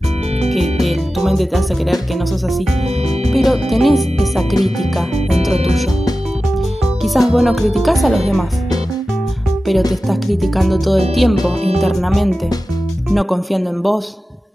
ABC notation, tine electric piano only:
X:1
M:7/4
L:1/8
Q:1/4=159
K:Am
V:1 name="Tine electric piano"
E2 B, D2 E G2 G E2 E2 F | C2 E B,2 C G2 G E2 C2 D | E2 B, D2 E G2 G E2 E2 F | C2 E B,2 C G2 G E2 C2 D |
E2 B, D2 E G2 G E2 E2 F |]